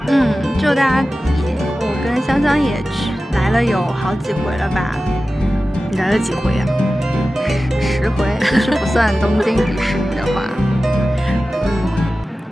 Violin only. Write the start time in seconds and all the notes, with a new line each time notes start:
0.07 A4
0.41 A4
0.66 G4
0.74 A4
1.09 G4
1.23 F#4
1.38 G4
1.43 A4
1.54 A4
1.58 A4
1.79 A4
2.08 G4
2.15 A4
2.41 F4
2.49 G4
2.83 G4
3.17 F4
3.30 C4
3.51 G4
3.68 G4
3.87 G4
4.23 A4
4.58 F#4
4.92 F#4
5.27 D4
5.95 F4
6.10 G4
6.31 G4
6.65 C5
6.98 C5
7.34 C5
7.47 G#4
7.69 G#4
8.04 F4
8.15 G4
8.37 A4
8.71 C5
9.07 A4
9.41 A4
9.55 G4
9.74 B4
10.09 D#4
10.26 G4
10.47 G4
10.80 C5
11.14 C5
11.49 C5
11.62 A4
11.84 E4